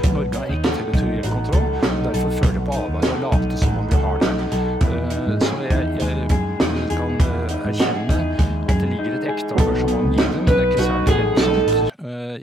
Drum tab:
HH |x-x-x-x-x-x-x-x-|x-x-x-x-x-x-x-x-|x-x-x-x-x-x-x-x-|x-x-x-x-x-x-----|
SD |----o-------o---|----o-------oo--|----o-------oo--|----o-----------|
BD |o-----o---o-----|o-----o-o-o-----|o-----o---o-----|o-----o-o-o-----|

HH |x-x-x-x-x-x-x-x-|
SD |----o-------oo--|
BD |o-----o---o-----|